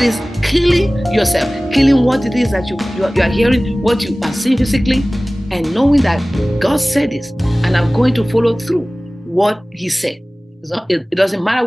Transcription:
Already playing: reed electric piano F3 G#3 A#3 D4 D#4 F4 D5 D#5 F5
0.00 clean electric guitar A#3 D#4 G#4, closed hi-hat
0.20 snare
0.34 fingered electric bass G#1, closed hi-hat
0.69 fingered electric bass A#1, reed electric piano G#3 C#4 D#4 C5 C#5, kick, closed hi-hat
1.05 reed electric piano F4 F5, closed hi-hat
1.23 kick
1.40 reed electric piano D#4 D#5, snare, clap, closed hi-hat
1.76 fingered electric bass C2, reed electric piano G#4 G#5, closed hi-hat
2.12 reed electric piano G#3 C4 C#4 D#4, closed hi-hat
2.45 kick, closed hi-hat
2.80 snare, clap, closed hi-hat
3.01 snare
3.16 fingered electric bass F1, reed electric piano G3 G#3 A#3 D#4 A#4 A#5, kick, closed hi-hat
3.52 kick, closed hi-hat
3.88 closed hi-hat
4.06 closed hi-hat
4.23 snare, clap, closed hi-hat
4.58 fingered electric bass G#1, reed electric piano G3 G#3 A#3 D#4, kick, closed hi-hat
4.76 kick
4.94 snare, closed hi-hat
5.13 snare, closed hi-hat
5.27 closed hi-hat
5.64 muted fingered electric bass stroke, snare, closed hi-hat
5.85 fingered electric bass F1
5.98 fingered electric bass F2, snare, closed hi-hat
6.19 snare
6.30 reed electric piano A#2 F3, kick
6.34 fingered electric bass A#1, reed electric piano C#4 D#4 G#4, snare
6.40 reed electric piano C5
7.36 reed electric piano A#2 F3 C#4, kick, crash
7.41 fingered electric bass A#1, reed electric piano D#4 G#4
7.45 reed electric piano C5

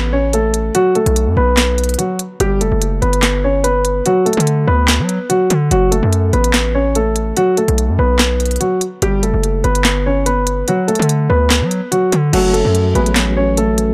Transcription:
Already playing: 808-style bass A1, grand piano B3 B4
0.13 grand piano C#4 C#5
0.33 grand piano A3 A4, closed hi-hat
0.54 closed hi-hat
0.75 grand piano F#3 F#4, closed hi-hat
0.95 grand piano A3 A4, closed hi-hat
1.06 808-style bass B1, closed hi-hat
1.16 closed hi-hat
1.27 808-style bass F#2
1.37 808-style bass B1, grand piano B3 B4
1.57 snare, clap, closed hi-hat
1.78 closed hi-hat
1.84 closed hi-hat
1.89 closed hi-hat
1.94 closed hi-hat
1.98 grand piano F#3 F#4, closed hi-hat
2.19 closed hi-hat
2.40 808-style bass G1, grand piano G3 G4, closed hi-hat
2.61 808-style bass F#1, grand piano A3 A4, closed hi-hat
2.72 808-style bass F#1
2.82 closed hi-hat
3.02 808-style bass G1, grand piano B3 B4, closed hi-hat
3.13 closed hi-hat
3.22 snare, clap, closed hi-hat
3.44 grand piano C#4 C#5
3.64 grand piano B3 B4, closed hi-hat
3.85 closed hi-hat
4.06 grand piano F#3 F#4, closed hi-hat
4.26 grand piano A3 A4, closed hi-hat
4.33 closed hi-hat
4.37 808-style bass D3, closed hi-hat
4.47 closed hi-hat
4.67 808-style bass D2, grand piano B3 B4
4.88 snare, clap, closed hi-hat
4.99 808-style bass F#3
5.09 closed hi-hat
5.30 grand piano F#3 F#4, closed hi-hat
5.50 808-style bass D3, closed hi-hat
5.71 808-style bass F#1, grand piano F#3 F#4, closed hi-hat
5.91 grand piano A3 A4, closed hi-hat
6.03 808-style bass F#2
6.13 closed hi-hat
6.33 808-style bass A1, grand piano B3 B4, closed hi-hat
6.44 closed hi-hat
6.53 snare, clap, closed hi-hat
6.75 grand piano C#4 C#5
6.95 grand piano A3 A4, closed hi-hat
7.16 closed hi-hat
7.37 grand piano F#3 F#4, closed hi-hat
7.57 grand piano A3 A4, closed hi-hat
7.68 808-style bass B1, closed hi-hat
7.78 closed hi-hat
7.89 808-style bass F#2
7.99 808-style bass B1, grand piano B3 B4
8.19 snare, clap, closed hi-hat
8.40 closed hi-hat
8.46 closed hi-hat
8.51 closed hi-hat
8.56 closed hi-hat
8.60 grand piano F#3 F#4, closed hi-hat
8.81 closed hi-hat
9.02 808-style bass G1, grand piano G3 G4, closed hi-hat
9.23 808-style bass F#1, grand piano A3 A4, closed hi-hat
9.34 808-style bass F#1
9.44 closed hi-hat
9.64 808-style bass G1, grand piano B3 B4, closed hi-hat
9.75 closed hi-hat
9.84 snare, clap, closed hi-hat
10.06 grand piano C#4 C#5
10.26 grand piano B3 B4, closed hi-hat
10.47 closed hi-hat
10.68 grand piano F#3 F#4, closed hi-hat
10.88 grand piano A3 A4, closed hi-hat
10.95 closed hi-hat
10.99 808-style bass D3, closed hi-hat
11.09 closed hi-hat
11.30 808-style bass D2, grand piano B3 B4
11.50 snare, clap, closed hi-hat
11.61 808-style bass F#3
11.71 closed hi-hat
11.92 grand piano F#3 F#4, closed hi-hat
12.12 808-style bass D3, closed hi-hat
12.33 808-style bass F#1, tine electric piano F#3 A3 C#4 F#4 A4, grand piano F#3 F#4, closed hi-hat, crash
12.53 grand piano A3 A4, closed hi-hat
12.65 808-style bass F#2
12.75 closed hi-hat
12.95 808-style bass A1, tine electric piano F#3 A3 C#4 G#4 B4, grand piano B3 B4, closed hi-hat
13.06 closed hi-hat
13.15 snare, clap, closed hi-hat
13.37 grand piano C#4 C#5
13.57 grand piano A3 A4, closed hi-hat
13.78 closed hi-hat

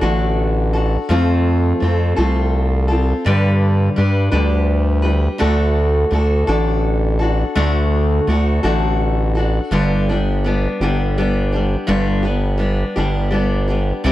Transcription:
0.01 analog synth bass A1, steel-string acoustic guitar D3 A3 D4 F#4 A4
0.73 steel-string acoustic guitar D4 F#4 A4
1.09 analog synth bass F2, steel-string acoustic guitar F3 A3 C4 F4 A4
1.80 analog synth bass F2, steel-string acoustic guitar A3 C4 F4 A4
2.16 analog synth bass C2, steel-string acoustic guitar F3 A3 C4 F4 A4
2.88 steel-string acoustic guitar C4 F4 A4
3.25 steel-string acoustic guitar G2 D3 G3 D4 G4 B4, analog synth bass G2
3.96 analog synth bass G2, steel-string acoustic guitar G3 D4 G4 B4
4.31 analog synth bass D2, steel-string acoustic guitar G2 D3 G3 D4 G4 B4
5.02 steel-string acoustic guitar G3 D4 G4 B4
5.38 analog synth bass D2, steel-string acoustic guitar D3 A3 D4 F#4 A4
6.11 analog synth bass D2, steel-string acoustic guitar A3 D4 F#4 A4
6.47 analog synth bass A1, steel-string acoustic guitar D3 A3 D4 F#4 A4
7.19 steel-string acoustic guitar D4 F#4 A4
7.55 analog synth bass D2, steel-string acoustic guitar D3 A3 D4 F#4 A4
8.27 analog synth bass D2, steel-string acoustic guitar A3 D4 F#4 A4
8.63 analog synth bass A1, steel-string acoustic guitar D3 A3 D4 F#4 A4
9.35 steel-string acoustic guitar D4 F#4 A4
9.71 analog synth bass G1, steel-string acoustic guitar G2 D3 G3 B3 D4 G4
10.09 steel-string acoustic guitar G3 B3 D4 G4
10.44 steel-string acoustic guitar G3 B3 D4 G4
10.81 analog synth bass G1, steel-string acoustic guitar G2 D3 G3 B3 D4 G4
11.18 steel-string acoustic guitar G3 B3 D4 G4
11.52 steel-string acoustic guitar G3 B3 D4 G4
11.87 analog synth bass G1, steel-string acoustic guitar G2 D3 G3 B3 D4 G4
12.23 steel-string acoustic guitar G3 B3 D4 G4
12.58 steel-string acoustic guitar G3 B3 D4 G4
12.96 analog synth bass G1, steel-string acoustic guitar G2 D3 G3 B3 D4 G4
13.31 steel-string acoustic guitar G3 B3 D4 G4
13.68 steel-string acoustic guitar G3 B3 D4 G4
14.04 analog synth bass C2, steel-string acoustic guitar C3 G3 C4 E4 G4

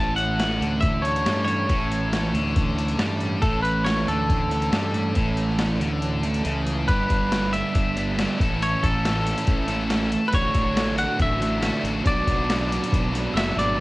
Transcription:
Already playing: fingered electric bass A1, overdriven electric guitar A2 E3 A3 C#4 E4 A4, clean electric guitar A5
0.16 clean electric guitar F#5, closed hi-hat
0.40 snare, closed hi-hat
0.59 fingered electric bass D2, distorted electric guitar D3, closed hi-hat
0.81 clean electric guitar E5, kick, closed hi-hat
1.02 overdriven electric guitar A2 E3 A3 C#4 E4 A4, clean electric guitar C#5, closed hi-hat
1.16 closed hi-hat
1.25 fingered electric bass G2, overdriven electric guitar A2 E3 A3 C#4 E4 A4, distorted electric guitar G3, snare, closed hi-hat
1.45 clean electric guitar C#5, closed hi-hat
1.68 fingered electric bass A1, overdriven electric guitar A2 E3 A3 C#4 E4 A4, kick, closed hi-hat
1.92 closed hi-hat
2.13 snare, closed hi-hat
2.33 fingered electric bass D2, distorted electric guitar D3, closed hi-hat
2.56 kick, closed hi-hat
2.76 overdriven electric guitar A2 E3 A3 C#4 E4 A4, closed hi-hat
2.89 closed hi-hat
2.97 fingered electric bass G2, overdriven electric guitar A2 E3 A3 C#4 E4 A4, distorted electric guitar G3, snare, closed hi-hat
3.21 closed hi-hat
3.41 fingered electric bass A1, overdriven electric guitar A2 E3 A3 C#4 E4 A4, clean electric guitar A4, kick, closed hi-hat
3.62 clean electric guitar B4, closed hi-hat
3.85 clean electric guitar C#5, snare, closed hi-hat
4.07 fingered electric bass D2, distorted electric guitar D3, clean electric guitar A4, closed hi-hat
4.30 kick, closed hi-hat
4.50 overdriven electric guitar A2 E3 A3 C#4 E4 A4, closed hi-hat
4.62 closed hi-hat
4.71 fingered electric bass G2, overdriven electric guitar A2 E3 A3 C#4 E4 A4, distorted electric guitar G3, snare, closed hi-hat
4.94 closed hi-hat
5.15 fingered electric bass A1, overdriven electric guitar A2 E3 A3 C#4 E4 A4, kick, closed hi-hat
5.37 closed hi-hat
5.49 snare
5.59 snare, closed hi-hat
5.80 fingered electric bass D2, distorted electric guitar D3, closed hi-hat
6.02 closed hi-hat
6.23 overdriven electric guitar A2 E3 A3 C#4 E4 A4, closed hi-hat
6.34 closed hi-hat
6.44 fingered electric bass C#2, overdriven electric guitar A2 E3 A3 C#4 E4 A4, distorted electric guitar C#3, closed hi-hat
6.67 closed hi-hat
6.88 fingered electric bass G1, overdriven electric guitar G2 D3 G3 B3 D4, distorted electric guitar G4, clean electric guitar B4, kick, closed hi-hat
7.10 fingered electric bass G1, kick, closed hi-hat
7.32 snare, closed hi-hat
7.53 distorted electric guitar G2 D3 G3 B3 D4 G4, clean electric guitar E5, closed hi-hat
7.75 fingered electric bass G1, kick, closed hi-hat
7.96 overdriven electric guitar G2 D3 G3 B3 D4, closed hi-hat
8.17 overdriven electric guitar G2 D3 G3 B3 D4, snare, closed hi-hat
8.21 distorted electric guitar G4
8.38 fingered electric bass A1, overdriven electric guitar A2 E3 A3 C#4 E4, distorted electric guitar A4, kick, closed hi-hat
8.62 clean electric guitar C#5, closed hi-hat
8.83 fingered electric bass A1, clean electric guitar A4, kick, closed hi-hat
9.03 distorted electric guitar A2 E3 A3 C#4 A4, snare, closed hi-hat
9.26 closed hi-hat
9.38 closed hi-hat
9.46 fingered electric bass A1, overdriven electric guitar A2 E3 A3 C#4 E4, kick, closed hi-hat
9.67 overdriven electric guitar A2 E3 A3 C#4 E4, distorted electric guitar A4, snare, closed hi-hat
9.90 snare, closed hi-hat
10.12 closed hi-hat
10.28 overdriven electric guitar A2, clean electric guitar B4
10.33 fingered electric bass A1, overdriven electric guitar D3 A3 D4 F#4, analog synth pad D4 F#4 A5 C#6, clean electric guitar C#5, kick, closed hi-hat
10.55 fingered electric bass A1, kick, closed hi-hat
10.77 snare, closed hi-hat
10.96 distorted electric guitar D3 A3 D4 F#4, clean electric guitar F#5, closed hi-hat
11.00 distorted electric guitar A2
11.19 fingered electric bass A1, clean electric guitar E5, kick, closed hi-hat
11.40 overdriven electric guitar A2 D3 A3 D4 F#4, closed hi-hat
11.61 overdriven electric guitar A2 D3 A3 D4 F#4, snare, closed hi-hat
11.83 fingered electric bass A1, closed hi-hat
12.03 fingered electric bass B1, overdriven electric guitar B2 F#3 B3 D4 F#4, analog synth pad F#4 B5, clean electric guitar D5, kick, closed hi-hat
12.27 fingered electric bass B1, kick, closed hi-hat
12.50 snare, closed hi-hat
12.68 distorted electric guitar F#3 B3 D4 F#4
12.72 distorted electric guitar B2, closed hi-hat
12.84 closed hi-hat
12.92 fingered electric bass B1, kick, closed hi-hat
13.12 overdriven electric guitar B2 F#3 B3 D4 F#4, snare, closed hi-hat
13.33 fingered electric bass F#1, overdriven electric guitar B2 F#3 B3 D4 F#4, glockenspiel E6
13.37 clean electric guitar E5, snare, closed hi-hat
13.56 fingered electric bass G#1, clean electric guitar D5, glockenspiel D6, closed hi-hat
13.77 overdriven electric guitar A2 E3

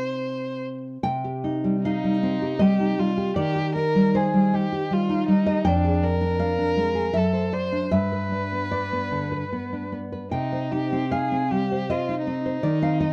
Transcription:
Already playing: nylon-string guitar C3 C4 D#4, violin C5
1.03 nylon-string guitar C3 G5
1.24 nylon-string guitar G4
1.44 nylon-string guitar D#4
1.64 nylon-string guitar G3
1.83 violin D#4, nylon-string guitar D#4 F5
2.04 nylon-string guitar G3
2.23 nylon-string guitar C4
2.42 nylon-string guitar G4
2.59 nylon-string guitar G3 D#5, violin G4
2.80 nylon-string guitar D#4
2.99 nylon-string guitar G3, violin F4
3.18 nylon-string guitar G4
3.36 nylon-string guitar D#3 D5, violin G4
3.56 nylon-string guitar G4
3.76 nylon-string guitar D#4, violin A#4
3.95 nylon-string guitar G3
4.15 nylon-string guitar D#4 C5, violin G#4
4.34 nylon-string guitar G3
4.54 nylon-string guitar D#4, violin G4
4.72 nylon-string guitar G4
4.91 nylon-string guitar G3, violin F4
5.09 nylon-string guitar D#4
5.28 nylon-string guitar G3, violin D#4
5.46 nylon-string guitar G4 D#5
5.65 nylon-string guitar F2 G5, violin D4
5.84 nylon-string guitar G#4
6.03 violin A#4, nylon-string guitar D5
6.21 nylon-string guitar D4
6.39 nylon-string guitar D5 F5
6.59 nylon-string guitar D4
6.77 nylon-string guitar G#3
6.95 nylon-string guitar G#4
7.13 nylon-string guitar F#2 E5, violin A4
7.33 nylon-string guitar C5
7.53 violin C5, nylon-string guitar D5
7.72 nylon-string guitar D4
7.91 nylon-string guitar G2 E5, violin B4
8.12 nylon-string guitar B4
8.32 nylon-string guitar D4
8.52 nylon-string guitar B3
8.71 nylon-string guitar D4 D5
8.92 nylon-string guitar B3
9.12 nylon-string guitar D3
9.32 nylon-string guitar B4
9.52 nylon-string guitar B3
9.73 nylon-string guitar D4
9.92 nylon-string guitar B3
10.12 nylon-string guitar B4
10.31 nylon-string guitar C3 G5, violin D#4
10.52 nylon-string guitar C5
10.71 nylon-string guitar D#4, violin G4
10.92 nylon-string guitar C4
11.11 nylon-string guitar D#4 F5, violin G#4
11.32 nylon-string guitar C4
11.51 nylon-string guitar G3, violin G4
11.72 nylon-string guitar C5
11.90 nylon-string guitar C4 D#5, violin F4
12.09 nylon-string guitar D#4
12.27 nylon-string guitar C4, violin D#4
12.46 nylon-string guitar C5
12.63 nylon-string guitar D#3 D5
12.82 nylon-string guitar C4 F5
13.00 nylon-string guitar D#4 D#5

